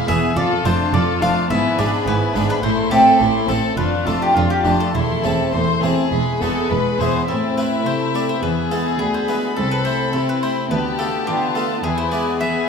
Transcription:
0.07 double bass section E1, harpsichord E2 B3 E4 G#4, cello section E2, viola section B3, violin section G#4 G#5, mandolin E5
0.36 double bass section F1, harpsichord F2, cello section F2, viola section F4, violin section A4 F5, mandolin D5
0.65 double bass section F1, harpsichord F2 A3 D4 A4, cello section F2, viola section D4, violin section F4 A5, mandolin C5
0.94 double bass section F1, harpsichord F2, cello section F2, viola section F4, violin section A4 F5, mandolin D5
1.22 double bass section F1, harpsichord F2 A3 D4 A4, cello section F2, viola section D4, violin section F4 A5, mandolin F5
1.50 double bass section G#1, cello section G#2, harpsichord G#2, viola section B3, violin section E4 G#5, mandolin E5
1.79 double bass section G#1, cello section G#2, harpsichord G#2 B3 D4 E4, viola section D4, violin section G#4 B5, mandolin D5
2.07 double bass section G#1, harpsichord G#2, cello section G#2, viola section B3, violin section E4 G#5, mandolin B4
2.35 double bass section G#1, cello section G#2, harpsichord G#2 B3 D4 E4, viola section D4, violin section G#4 B5
2.50 mandolin B4
2.63 double bass section A1, harpsichord A2, cello section A2, viola section A3, violin section E4 C6, mandolin C5
2.91 double bass section A1, harpsichord A2 A3 C4 E4, cello section A2, viola section C4, mandolin G4, violin section A4 A5
3.20 double bass section A1, cello section A2, harpsichord A2, viola section A3, violin section E4 C6
3.48 double bass section A1, cello section A2, harpsichord A2 A3 C4 E4, viola section C4, mandolin A4, violin section A4 A5
3.77 double bass section F1, cello section F2, harpsichord F2, violin section D4 F5, viola section F4, mandolin B4
4.06 double bass section F1, cello section F2, harpsichord F2 A3 D4, viola section D4, violin section F4 A5, mandolin A4
4.22 mandolin G4
4.35 double bass section F1, harpsichord F2, cello section F2, violin section D4 F5, viola section F4, mandolin F4
4.50 mandolin G4
4.65 double bass section F1, harpsichord F2 A3 D4, cello section F2, viola section D4, violin section F4 A5
4.80 mandolin A4
4.94 double bass section E1, harpsichord E2, cello section E2, viola section A3, mandolin E4, violin section E4 C6
5.24 double bass section E1, harpsichord E2 A3 C4 E4, cello section E2, viola section C4, violin section A4 A5
5.53 double bass section E1, harpsichord E2, cello section E2, viola section A3, violin section C5 C6
5.82 double bass section E1, cello section E2, harpsichord E2 A3 C4 E4, viola section C4, violin section G#4 A5
6.12 double bass section E1, cello section E2, harpsichord E2, viola section G#3, violin section B5
6.41 double bass section E1, cello section E2, harpsichord E2 G#3 B3 E4, viola section B3, violin section A4 G#5
6.70 double bass section E1, cello section E2, harpsichord E2, viola section G#3, violin section B4 B5
6.99 double bass section E1, cello section E2, harpsichord E2 G#3 B3 E4, viola section B3, violin section C5 G#5
7.28 cello section A2, harpsichord A2, viola section C4, violin section E4 E5, mandolin A4
7.58 harpsichord A3 C4 E4, mandolin B4
7.85 cello section C3, harpsichord C3, viola section A3, mandolin C5
8.14 harpsichord A3 C4 E4, mandolin D5
8.29 mandolin C5
8.42 cello section E2, harpsichord E2, viola section B3, violin section G#4, mandolin B4
8.71 harpsichord G#3 B3 E4, mandolin A4
8.99 cello section D2, harpsichord D2, mandolin G#4, violin section B5
9.14 mandolin C5
9.28 harpsichord G#3 B3 E4, mandolin B4
9.57 cello section C2, harpsichord C2, viola section C4, mandolin A4, violin section A4
9.71 mandolin B4
9.85 harpsichord A3 E4, mandolin C5
10.13 cello section C3, harpsichord C3, viola section C4, violin section E4, mandolin A4
10.29 mandolin B4
10.43 harpsichord A3 E4, mandolin C5
10.71 cello section D2, harpsichord D2, viola section B3, violin section G4 A5, mandolin B4
10.99 harpsichord A3 B3 F4, mandolin A4
11.27 harpsichord D3, cello section D3, viola section B3, violin section F4, mandolin G4
11.55 harpsichord A3 B3 F4, mandolin A4
11.84 harpsichord E2, cello section E2, viola section B3, violin section E4 G#5, mandolin G#4
11.98 mandolin C5
12.12 harpsichord G#3 B3 E4, mandolin D5
12.40 harpsichord E3, cello section E3, violin section G#4 G#5, mandolin E5

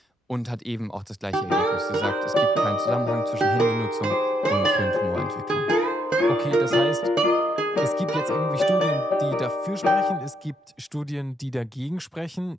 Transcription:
1.33 resonator guitar played with a steel bar G4
1.50 ukulele D#4 G4 A#4 D5, resonator guitar played with a steel bar A#4
1.94 resonator guitar played with a steel bar C5
2.03 ukulele D#4 G4 A#4 D5
2.34 ukulele D#4 G4 D5, resonator guitar played with a steel bar D5
2.55 ukulele D#4 G4 A#4 D5, resonator guitar played with a steel bar D#5
2.87 ukulele D#4 G4 D5
3.06 ukulele D#4 G4 A#4 D5
3.41 resonator guitar played with a steel bar G4
3.59 ukulele D#4 G4 G#4 C5, resonator guitar played with a steel bar A#4
4.04 resonator guitar played with a steel bar C5
4.10 ukulele D#4 G4 G#4 C5
4.43 ukulele D#4 G#4 C5, resonator guitar played with a steel bar D5
4.64 ukulele D#4 G4 G#4 C5, resonator guitar played with a steel bar C#5
4.82 resonator guitar played with a steel bar C5
4.94 ukulele D#4 G#4 C5
5.15 ukulele D#4 G4 G#4 C5
5.50 resonator guitar played with a steel bar G#4
5.68 ukulele D#4 F4 G#4 A#4, resonator guitar played with a steel bar C5
6.12 resonator guitar played with a steel bar D5
6.19 ukulele D#4 F4 G#4 A#4
6.50 ukulele D#4 F4 A#4, resonator guitar played with a steel bar A#4
6.71 ukulele D4 F4 G#4 A#4, resonator guitar played with a steel bar D5
7.03 ukulele D4 F4 A#4
7.17 resonator guitar played with a steel bar D5
7.23 ukulele D4 F4 G#4 A#4
7.28 resonator guitar played with a steel bar D#5
7.58 resonator guitar played with a steel bar G#4
7.75 ukulele D#4 G4 A#4 D5, resonator guitar played with a steel bar A#4
8.08 resonator guitar played with a steel bar C5
8.28 ukulele D#4 G4 A#4 D5
8.60 ukulele D#4 G4 D5, resonator guitar played with a steel bar D5
8.79 ukulele D#4 G4 A#4 D5, resonator guitar played with a steel bar D#5
9.11 ukulele D#4 G4 D5
9.31 ukulele D#4 G4 A#4 D5
9.83 ukulele D#4 G4 A#4 D5, resonator guitar played with a steel bar G5

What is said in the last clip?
und hat eben auch das gleiche Ergebnis. Sie sagt, es gibt keinen Zusammenhang zwischen Handynutzung und Hirntumorentwicklung. Okay, das heißt, es gibt jetzt irgendwie Studien, die dafür sprechen, es gibt Studien, die dagegen sprechen.